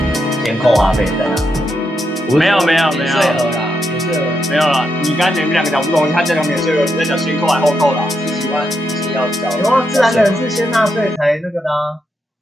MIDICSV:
0, 0, Header, 1, 5, 480
1, 0, Start_track
1, 0, Key_signature, 4, "major"
1, 0, Tempo, 612245
1, 1313, Time_signature, 4, 2, 24, 8
1, 8748, End_track
2, 0, Start_track
2, 0, Title_t, "Tine electric piano"
2, 0, Program_c, 0, 4
2, 0, Note_on_c, 0, 59, 90
2, 0, Note_on_c, 0, 63, 82
2, 0, Note_on_c, 0, 64, 81
2, 0, Note_on_c, 0, 68, 82
2, 0, Note_on_c, 0, 75, 101
2, 85, Note_off_c, 0, 59, 0
2, 88, Note_off_c, 0, 64, 0
2, 89, Note_off_c, 0, 63, 0
2, 92, Note_off_c, 0, 68, 0
2, 93, Note_off_c, 0, 75, 0
2, 107, Note_on_c, 0, 57, 86
2, 112, Note_on_c, 0, 61, 78
2, 117, Note_on_c, 0, 63, 81
2, 118, Note_on_c, 0, 66, 80
2, 123, Note_on_c, 0, 71, 94
2, 454, Note_off_c, 0, 57, 0
2, 456, Note_off_c, 0, 61, 0
2, 459, Note_off_c, 0, 63, 0
2, 459, Note_off_c, 0, 66, 0
2, 462, Note_off_c, 0, 71, 0
2, 484, Note_on_c, 0, 57, 89
2, 491, Note_on_c, 0, 61, 85
2, 493, Note_on_c, 0, 63, 83
2, 496, Note_on_c, 0, 66, 83
2, 502, Note_on_c, 0, 71, 103
2, 586, Note_off_c, 0, 57, 0
2, 589, Note_off_c, 0, 61, 0
2, 590, Note_off_c, 0, 63, 0
2, 592, Note_off_c, 0, 66, 0
2, 595, Note_off_c, 0, 71, 0
2, 724, Note_on_c, 0, 57, 74
2, 728, Note_on_c, 0, 61, 73
2, 732, Note_on_c, 0, 63, 69
2, 735, Note_on_c, 0, 66, 74
2, 742, Note_on_c, 0, 69, 87
2, 934, Note_off_c, 0, 57, 0
2, 936, Note_off_c, 0, 61, 0
2, 938, Note_off_c, 0, 63, 0
2, 940, Note_off_c, 0, 66, 0
2, 943, Note_off_c, 0, 69, 0
2, 972, Note_on_c, 0, 57, 89
2, 978, Note_on_c, 0, 61, 85
2, 983, Note_on_c, 0, 63, 81
2, 987, Note_on_c, 0, 66, 80
2, 988, Note_on_c, 0, 69, 98
2, 1290, Note_off_c, 0, 57, 0
2, 1293, Note_off_c, 0, 61, 0
2, 1295, Note_off_c, 0, 63, 0
2, 1297, Note_off_c, 0, 66, 0
2, 1298, Note_off_c, 0, 69, 0
2, 1299, Note_on_c, 0, 56, 62
2, 1311, Note_on_c, 0, 63, 56
2, 1319, Note_on_c, 0, 64, 54
2, 1326, Note_on_c, 0, 66, 57
2, 1335, Note_on_c, 0, 71, 71
2, 5121, Note_off_c, 0, 56, 0
2, 5128, Note_off_c, 0, 63, 0
2, 5131, Note_off_c, 0, 64, 0
2, 5132, Note_on_c, 0, 56, 67
2, 5135, Note_off_c, 0, 66, 0
2, 5137, Note_on_c, 0, 63, 58
2, 5139, Note_off_c, 0, 71, 0
2, 5148, Note_on_c, 0, 64, 62
2, 5158, Note_on_c, 0, 66, 59
2, 5162, Note_on_c, 0, 71, 73
2, 8748, Note_off_c, 0, 56, 0
2, 8748, Note_off_c, 0, 63, 0
2, 8748, Note_off_c, 0, 64, 0
2, 8748, Note_off_c, 0, 66, 0
2, 8748, Note_off_c, 0, 71, 0
2, 8748, End_track
3, 0, Start_track
3, 0, Title_t, "String section"
3, 0, Program_c, 1, 48
3, 0, Note_on_c, 1, 49, 80
3, 0, Note_on_c, 1, 52, 73
3, 0, Note_on_c, 1, 59, 67
3, 0, Note_on_c, 1, 68, 65
3, 0, Note_on_c, 1, 75, 84
3, 345, Note_off_c, 1, 59, 0
3, 347, Note_off_c, 1, 52, 0
3, 347, Note_off_c, 1, 68, 0
3, 357, Note_on_c, 1, 57, 68
3, 360, Note_on_c, 1, 54, 71
3, 362, Note_on_c, 1, 59, 68
3, 1297, Note_off_c, 1, 49, 0
3, 1297, Note_off_c, 1, 75, 0
3, 1301, Note_off_c, 1, 59, 0
3, 1306, Note_off_c, 1, 57, 0
3, 1307, Note_off_c, 1, 54, 0
3, 1308, Note_on_c, 1, 66, 77
3, 1309, Note_on_c, 1, 52, 66
3, 1311, Note_on_c, 1, 59, 60
3, 1312, Note_on_c, 1, 56, 57
3, 1312, Note_on_c, 1, 75, 61
3, 5119, Note_off_c, 1, 66, 0
3, 5148, Note_on_c, 1, 68, 75
3, 8748, Note_off_c, 1, 52, 0
3, 8748, Note_off_c, 1, 56, 0
3, 8748, Note_off_c, 1, 59, 0
3, 8748, Note_off_c, 1, 68, 0
3, 8748, Note_off_c, 1, 75, 0
3, 8748, End_track
4, 0, Start_track
4, 0, Title_t, "Fretless electric bass"
4, 0, Program_c, 2, 35
4, 731, Note_on_c, 2, 35, 84
4, 809, Note_off_c, 2, 35, 0
4, 8748, End_track
5, 0, Start_track
5, 0, Title_t, "Drums"
5, 6, Note_on_c, 9, 63, 81
5, 85, Note_off_c, 9, 63, 0
5, 116, Note_on_c, 9, 46, 87
5, 117, Note_on_c, 9, 82, 72
5, 195, Note_off_c, 9, 46, 0
5, 195, Note_off_c, 9, 82, 0
5, 252, Note_on_c, 9, 82, 42
5, 331, Note_off_c, 9, 82, 0
5, 357, Note_on_c, 9, 26, 75
5, 357, Note_on_c, 9, 82, 33
5, 435, Note_off_c, 9, 26, 0
5, 435, Note_off_c, 9, 82, 0
5, 593, Note_on_c, 9, 46, 88
5, 593, Note_on_c, 9, 82, 74
5, 597, Note_on_c, 9, 36, 92
5, 602, Note_on_c, 9, 63, 62
5, 671, Note_off_c, 9, 46, 0
5, 671, Note_off_c, 9, 82, 0
5, 676, Note_off_c, 9, 36, 0
5, 681, Note_off_c, 9, 63, 0
5, 726, Note_on_c, 9, 64, 80
5, 735, Note_on_c, 9, 82, 41
5, 804, Note_off_c, 9, 64, 0
5, 813, Note_off_c, 9, 82, 0
5, 835, Note_on_c, 9, 82, 31
5, 914, Note_off_c, 9, 82, 0
5, 1076, Note_on_c, 9, 46, 95
5, 1076, Note_on_c, 9, 82, 73
5, 1078, Note_on_c, 9, 36, 65
5, 1154, Note_off_c, 9, 46, 0
5, 1154, Note_off_c, 9, 82, 0
5, 1156, Note_off_c, 9, 36, 0
5, 1207, Note_on_c, 9, 64, 83
5, 1211, Note_on_c, 9, 63, 85
5, 1213, Note_on_c, 9, 82, 43
5, 1285, Note_off_c, 9, 64, 0
5, 1290, Note_off_c, 9, 63, 0
5, 1291, Note_off_c, 9, 82, 0
5, 1319, Note_on_c, 9, 82, 28
5, 1397, Note_off_c, 9, 82, 0
5, 1557, Note_on_c, 9, 82, 66
5, 1636, Note_off_c, 9, 82, 0
5, 1695, Note_on_c, 9, 82, 40
5, 1774, Note_off_c, 9, 82, 0
5, 1802, Note_on_c, 9, 82, 30
5, 1880, Note_off_c, 9, 82, 0
5, 2040, Note_on_c, 9, 82, 64
5, 2118, Note_off_c, 9, 82, 0
5, 2180, Note_on_c, 9, 82, 39
5, 2259, Note_off_c, 9, 82, 0
5, 2285, Note_on_c, 9, 82, 28
5, 2364, Note_off_c, 9, 82, 0
5, 2522, Note_on_c, 9, 82, 63
5, 2601, Note_off_c, 9, 82, 0
5, 2658, Note_on_c, 9, 82, 39
5, 2736, Note_off_c, 9, 82, 0
5, 2763, Note_on_c, 9, 82, 28
5, 2841, Note_off_c, 9, 82, 0
5, 3001, Note_on_c, 9, 82, 67
5, 3079, Note_off_c, 9, 82, 0
5, 3135, Note_on_c, 9, 82, 39
5, 3214, Note_off_c, 9, 82, 0
5, 3240, Note_on_c, 9, 82, 29
5, 3318, Note_off_c, 9, 82, 0
5, 3478, Note_on_c, 9, 82, 69
5, 3556, Note_off_c, 9, 82, 0
5, 3614, Note_on_c, 9, 82, 38
5, 3692, Note_off_c, 9, 82, 0
5, 3716, Note_on_c, 9, 82, 30
5, 3794, Note_off_c, 9, 82, 0
5, 3954, Note_on_c, 9, 82, 69
5, 4032, Note_off_c, 9, 82, 0
5, 4090, Note_on_c, 9, 82, 40
5, 4169, Note_off_c, 9, 82, 0
5, 4196, Note_on_c, 9, 82, 30
5, 4274, Note_off_c, 9, 82, 0
5, 4432, Note_on_c, 9, 82, 67
5, 4510, Note_off_c, 9, 82, 0
5, 4570, Note_on_c, 9, 82, 40
5, 4649, Note_off_c, 9, 82, 0
5, 4674, Note_on_c, 9, 82, 31
5, 4752, Note_off_c, 9, 82, 0
5, 4909, Note_on_c, 9, 82, 71
5, 4987, Note_off_c, 9, 82, 0
5, 5045, Note_on_c, 9, 82, 40
5, 5124, Note_off_c, 9, 82, 0
5, 5151, Note_on_c, 9, 82, 31
5, 5230, Note_off_c, 9, 82, 0
5, 5388, Note_on_c, 9, 82, 67
5, 5467, Note_off_c, 9, 82, 0
5, 5524, Note_on_c, 9, 82, 40
5, 5602, Note_off_c, 9, 82, 0
5, 5629, Note_on_c, 9, 82, 30
5, 5708, Note_off_c, 9, 82, 0
5, 5869, Note_on_c, 9, 82, 71
5, 5948, Note_off_c, 9, 82, 0
5, 6008, Note_on_c, 9, 82, 40
5, 6086, Note_off_c, 9, 82, 0
5, 6114, Note_on_c, 9, 82, 28
5, 6192, Note_off_c, 9, 82, 0
5, 6353, Note_on_c, 9, 82, 72
5, 6432, Note_off_c, 9, 82, 0
5, 6488, Note_on_c, 9, 82, 39
5, 6566, Note_off_c, 9, 82, 0
5, 6592, Note_on_c, 9, 82, 32
5, 6670, Note_off_c, 9, 82, 0
5, 6832, Note_on_c, 9, 82, 73
5, 6911, Note_off_c, 9, 82, 0
5, 6971, Note_on_c, 9, 82, 40
5, 7050, Note_off_c, 9, 82, 0
5, 7076, Note_on_c, 9, 82, 30
5, 7155, Note_off_c, 9, 82, 0
5, 7317, Note_on_c, 9, 82, 67
5, 7395, Note_off_c, 9, 82, 0
5, 7455, Note_on_c, 9, 82, 40
5, 7534, Note_off_c, 9, 82, 0
5, 7561, Note_on_c, 9, 82, 29
5, 7639, Note_off_c, 9, 82, 0
5, 7796, Note_on_c, 9, 82, 68
5, 7874, Note_off_c, 9, 82, 0
5, 7935, Note_on_c, 9, 82, 38
5, 8013, Note_off_c, 9, 82, 0
5, 8040, Note_on_c, 9, 82, 31
5, 8118, Note_off_c, 9, 82, 0
5, 8279, Note_on_c, 9, 82, 70
5, 8357, Note_off_c, 9, 82, 0
5, 8416, Note_on_c, 9, 82, 40
5, 8495, Note_off_c, 9, 82, 0
5, 8516, Note_on_c, 9, 82, 30
5, 8594, Note_off_c, 9, 82, 0
5, 8748, End_track
0, 0, End_of_file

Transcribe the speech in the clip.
先扣花费再纳税。没有没有免没有税额啦，免税额没有啦，你刚才讲你们两个讲不同，他讲免税额，你在讲先扣还后扣啦？五十几万年薪要缴。有啊，自然人是先纳税才那个的啊。